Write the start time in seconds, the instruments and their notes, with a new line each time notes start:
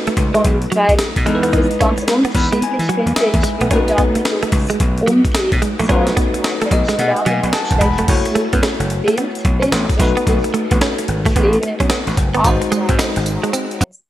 Already playing: tine electric piano A3 D#4 F#4 B4
0.07 clean electric guitar A3, muted slap bass stroke, closed hi-hat
0.17 slap bass C#2, muted clean electric guitar stroke, kick, closed hi-hat
0.34 clean electric guitar G#3, closed hi-hat
0.44 slap bass B1, kick, closed hi-hat
0.62 closed hi-hat
0.72 clean electric guitar F#3, closed hi-hat
0.89 kick, closed hi-hat
0.99 muted clean electric guitar stroke, snare, closed hi-hat
1.16 slap bass B2, kick, closed hi-hat
1.25 slap bass E2, tine electric piano G#3 D#4 E4 A4, clean electric guitar G#3, closed hi-hat
1.35 tine electric piano B4
1.43 clean electric guitar B3, closed hi-hat
1.53 clean electric guitar D#4, kick, closed hi-hat
1.71 closed hi-hat
1.81 clean electric guitar C#4, kick, closed hi-hat
1.98 muted slap bass stroke, muted clean electric guitar stroke, closed hi-hat
2.08 snare, closed hi-hat
2.24 clean electric guitar B3, muted slap bass stroke, closed hi-hat
2.35 slap bass E2, tine electric piano B5, muted clean electric guitar stroke, kick, closed hi-hat
2.52 clean electric guitar G#3, closed hi-hat
2.62 tine electric piano G#5, muted slap bass stroke, closed hi-hat
2.79 slap bass E3, closed hi-hat
2.89 clean electric guitar F#3, closed hi-hat
3.06 slap bass E2, closed hi-hat
3.16 tine electric piano E5, muted clean electric guitar stroke, muted slap bass stroke, snare, closed hi-hat
3.34 slap bass E2, kick, closed hi-hat
3.43 clean electric guitar G#3, closed hi-hat
3.60 slap bass A#1, clean electric guitar B3, closed hi-hat
3.71 slap bass B1, tine electric piano A3 D#4 F#4 B4, clean electric guitar C#4, kick, closed hi-hat
3.88 closed hi-hat
3.98 clean electric guitar B3, kick, closed hi-hat
4.15 muted slap bass stroke, muted clean electric guitar stroke, closed hi-hat
4.25 snare, closed hi-hat
4.43 clean electric guitar A3, muted slap bass stroke, closed hi-hat
4.52 slap bass C#2, muted clean electric guitar stroke, kick, closed hi-hat
4.70 clean electric guitar G#3, closed hi-hat
4.80 slap bass B1, kick, closed hi-hat
4.98 closed hi-hat
5.07 clean electric guitar F#3, closed hi-hat
5.25 kick, closed hi-hat
5.35 muted clean electric guitar stroke, snare, closed hi-hat
5.52 slap bass B2, kick, closed hi-hat
5.62 clean electric guitar G#3, closed hi-hat
5.79 slap bass A#1, clean electric guitar A3, closed hi-hat
5.89 slap bass B1, tine electric piano A3 D#4 F#4 B4, clean electric guitar C#4, kick, closed hi-hat
6.07 snare, closed hi-hat
6.17 clean electric guitar B3, kick, closed hi-hat
6.34 muted slap bass stroke, muted clean electric guitar stroke, closed hi-hat
6.44 snare, closed hi-hat
6.61 clean electric guitar A3, muted slap bass stroke, closed hi-hat
6.71 slap bass B1, tine electric piano D#5, muted clean electric guitar stroke, kick, closed hi-hat
6.88 clean electric guitar G#3, snare, closed hi-hat
6.99 slap bass B2, tine electric piano F#5, closed hi-hat
7.16 closed hi-hat
7.26 slap bass B2, clean electric guitar F#3, tine electric piano G#5, closed hi-hat
7.43 slap bass B1, closed hi-hat
7.53 tine electric piano A5, muted clean electric guitar stroke, snare, closed hi-hat
7.71 slap bass D#1, kick, closed hi-hat
7.81 slap bass E1, clean electric guitar G#3, tine electric piano B5, kick, closed hi-hat
7.98 slap bass F1, clean electric guitar A3, closed hi-hat
8.08 slap bass F#1, tine electric piano A3 E4 F#4 C#5, kick, closed hi-hat, crash
8.25 muted clean electric guitar stroke, closed hi-hat
8.35 clean electric guitar A3, muted slap bass stroke, closed hi-hat
8.53 slap bass F#2, clean electric guitar B3, kick, closed hi-hat
8.63 clean electric guitar C#4, snare, closed hi-hat
8.80 slap bass F#1, muted clean electric guitar stroke, closed hi-hat
8.90 closed hi-hat
9.08 clean electric guitar A3, closed hi-hat
9.18 clean electric guitar B3, closed hi-hat
9.35 closed hi-hat
9.45 slap bass B1, muted clean electric guitar stroke, kick, closed hi-hat
9.62 clean electric guitar C#4, closed hi-hat
9.72 slap bass A1, clean electric guitar B3, snare, closed hi-hat
9.89 kick, closed hi-hat
9.99 slap bass B1, tine electric piano A3 D#4 F#4 B4, muted clean electric guitar stroke, kick, closed hi-hat
10.17 clean electric guitar B3, closed hi-hat
10.27 slap bass B1, kick, closed hi-hat
10.44 muted clean electric guitar stroke, closed hi-hat
10.54 clean electric guitar A3, closed hi-hat
10.71 slap bass A1, clean electric guitar B3, kick, closed hi-hat
10.81 clean electric guitar C#4, snare, closed hi-hat
10.98 muted clean electric guitar stroke, closed hi-hat
11.08 slap bass G#1, closed hi-hat
11.25 clean electric guitar A3, kick, closed hi-hat
11.36 slap bass A1, clean electric guitar B3, kick, closed hi-hat
11.53 closed hi-hat
11.63 muted clean electric guitar stroke, closed hi-hat
11.80 slap bass B1, clean electric guitar C#4, kick, closed hi-hat
11.90 clean electric guitar B3, snare, closed hi-hat
12.07 slap bass A1, closed hi-hat
12.17 slap bass F#1, muted clean electric guitar stroke, kick, closed hi-hat
12.34 slap bass G1, clean electric guitar B3, closed hi-hat
12.44 slap bass G#1, tine electric piano G#3 D#4 F#4 C5, kick, closed hi-hat, tambourine
12.62 muted clean electric guitar stroke, closed hi-hat
12.72 clean electric guitar G#3, muted slap bass stroke, closed hi-hat, tambourine
12.89 slap bass G#2, clean electric guitar C4, kick, closed hi-hat
12.99 clean electric guitar D#4, muted slap bass stroke, snare, closed hi-hat, tambourine
13.16 slap bass G#1, muted clean electric guitar stroke, closed hi-hat
13.26 closed hi-hat, tambourine
13.43 clean electric guitar G#3, closed hi-hat
13.53 clean electric guitar C4, closed hi-hat, tambourine
13.71 closed hi-hat
13.81 muted clean electric guitar stroke